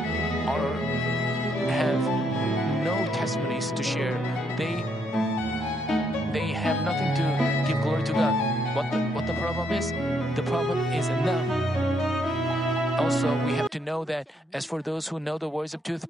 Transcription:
X:1
M:6/8
L:1/16
Q:3/8=79
K:E
V:1 name="Violin"
e2 d2 c2 e6 | =d2 =c2 a2 g2 f2 e2 | B6 z c d e f e | d2 c2 a2 f2 g2 f2 |
c2 B2 g2 f2 g2 e2 | d2 c2 a2 g2 f2 d2 | e6 z6 | [K:B] z2 d2 d2 z2 d2 d2 |
z2 g2 g2 z2 g2 g2 |]
V:2 name="Violin"
G12 | E12- | E6 C2 B,2 G2 | z4 E z4 z D z |
z4 D z4 z E z | z4 E z4 z D z | z4 E z c2 B2 g2 | [K:B] f2 e2 f2 d2 c2 d2 |
e6 c2 B2 g2 |]
V:3 name="Viola" clef=bass
E, G, B, G, E, G, B, G, E, G, B, G, | =C, E, =G, =C G, E, E, F, A, C A, F, | E, G, E, G, E, G, D, F, D, F, D, F, | z4 A, z4 z A, z |
z4 B, z4 z B, z | z4 A, z4 z A, z | z4 G, z C2 B,2 G2 | [K:B] F2 E2 F2 D2 C2 D2 |
E6 C2 B,2 G2 |]
V:4 name="Cello" clef=bass
E,,6 B,,6 | =C,6 A,,6 | B,,6 B,,6 | A,,6 D,,6 |
G,,6 C,6 | A,,6 B,,6 | E,,6 B,,6 | [K:B] B,,6 F,,6 |
B,,6 B,,6 |]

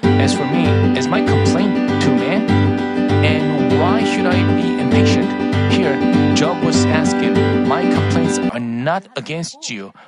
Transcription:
X:1
M:4/4
L:1/8
Q:"Swing" 1/4=198
K:G
V:1 name="Steel-string acoustic guitar"
[G,,D,G,B,DG] [G,B,DG] [G,B,DG] [G,B,DG] [G,,D,G,B,DG] [G,B,DG] [G,B,DG] [G,B,DG] | [G,,D,G,B,DG] [G,B,DG] [G,B,DG] [G,B,DG] [G,,D,G,B,DG] [G,B,DG] [G,B,DG] [G,B,DG] | [G,,D,G,B,DG] [G,B,DG] [G,B,DG] [G,B,DG] [G,,D,G,B,DG] [G,B,DG] [G,B,DG] [G,B,DG] | [G,,D,G,B,DG] [G,B,DG] [G,B,DG] [G,B,DG] [G,,D,G,B,DG] [G,B,DG] [G,B,DG] [G,B,DG] |
[G,,D,G,B,DG] [G,B,DG] [G,B,DG] [G,B,DG] [G,,D,G,B,DG] [G,B,DG] [G,B,DG] [G,B,DG] | [G,,D,G,B,DG] [G,B,DG] [G,B,DG] [G,B,DG] [G,,D,G,B,DG] [G,B,DG] [G,B,DG] [G,B,DG] | [G,,D,G,B,DG] [G,B,DG] [G,B,DG] [G,B,DG] [G,,D,G,B,DG] [G,B,DG] [G,B,DG] [G,B,DG] |]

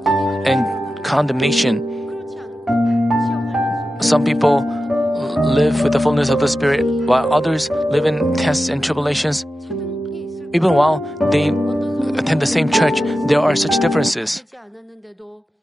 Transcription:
X:1
M:6/8
L:1/16
Q:3/8=42
K:Gm
V:1 name="Felt piano"
a2 g8- g2 | f2 a2 g4 f2 d2 | e2 d2 c2 B2 c2 d B | c8- c2 [Ff]2 |
[Dd]6 [Aa]4 [Gg]2 |]
V:2 name="Felt piano"
G,,6 [B,G]6 | B,,6 [B,D]6 | E,,6 [B,G]6 | F,,6 [G,G]6 |
G,, B, D C D B, G, B, D G, B, D |]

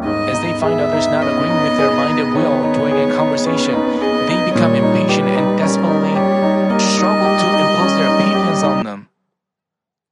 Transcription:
X:1
M:4/4
L:1/16
Q:1/4=55
K:G#m
V:1 name="Violin"
d2 e2 d4 c4 B2 d2 | c2 B2 A2 c2 d8 |]
V:2 name="Grand piano"
G,, D G D C D G D D, D G D C D G D | A,, D =G D C D G D A, D G D C D G D |]
V:3 name="Cello"
B,16 | =G,16 |]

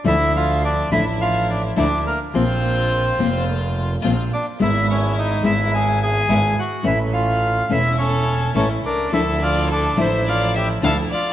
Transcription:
X:1
M:4/4
L:1/8
Q:1/4=106
K:Dm
V:1 name="Violin"
z8 | z8 | z8 | z4 A2 A B |
A d A c d e f d |]
V:2 name="Bandoneon"
[Ee] [Ff] [Dd] [Ee] [Ff] [Dd] [Dd] [B,B] | [Cc]4 z3 [Dd] | [Ee] [^C^c] [_E_e] [=E=e] [^G^g] [Gg]2 [^F^f] | [Ee] [Ff]2 [Ee] [^C^c]2 [Cc] [Dd] |
[Ee] [Ff] [Dd] [Ee] [Ff] [Gg] [Aa] [Ff] |]
V:3 name="String section"
[F,DE]3 [F,DE]3 [F,DE] z | [B,CF]3 [B,CF]3 [B,CF] z | [^G,=B,E]3 [G,B,E]3 [G,B,E] z | [A,^C]3 [A,CE]3 [A,CE] z |
[F,DE]3 [F,DE]3 [F,DE] z |]
V:4 name="Nylon-string guitar"
[D,F,A,DE] z2 [D,F,A,DE] z2 [D,F,A,DE] z | [F,B,CF] z2 [F,B,CF] z2 [F,B,CF] z | [^G,=B,E] z2 [G,B,E] z2 [G,B,E] z | [E,A,^CE] z2 [E,A,CE] z2 [E,A,CE] z |
[D,F,A,DE] z2 [D,F,A,DE] z2 [D,F,A,DE] z |]
V:5 name="Double bass" clef=bass
D,,3 A,,,3 D,, z | B,,,3 F,,,3 B,,, z | ^G,,,3 G,,,3 G,,, z | A,,,3 E,,,3 A,,, C,, |
D,,3 A,,,3 D,, z |]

